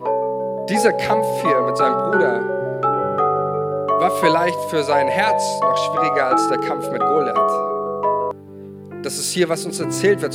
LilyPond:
\new Staff \with { instrumentName = "Celesta" } { \time 6/8 \key e \major \tempo 4. = 57 << { <cis'' a''>4 <b' gis''>8 <cis'' a''>8 <e'' cis'''>8 <gis'' e'''>8 | <a'' fis'''>4 <gis'' e'''>8 <fis'' dis'''>4 <e'' cis'''>8 | <dis'' b''>4 <cis'' a''>8 <dis'' a''>8 <e'' cis'''>8 <fis'' dis'''>8 | <gis'' e'''>4 <fis'' dis'''>8 <e'' cis'''>4 <dis'' b''>8 | } \\ { a'16 a'16 cis''16 dis''16 a'16 cis''16 a'16 cis''16 a'16 cis''16 a'16 cis''16 | fis'16 a'16 cis''16 dis''16 a'16 cis''16 a'16 cis''16 a'16 cis''16 a'16 cis''16 | b'16 b'16 dis''16 e''16 b'16 dis''16 b'16 dis''16 b'16 dis''16 b'16 dis''16 | e'16 gis'16 b'16 cis''16 gis'16 b'16 gis'16 b'16 gis'16 b'16 gis'16 b'16 | } >> }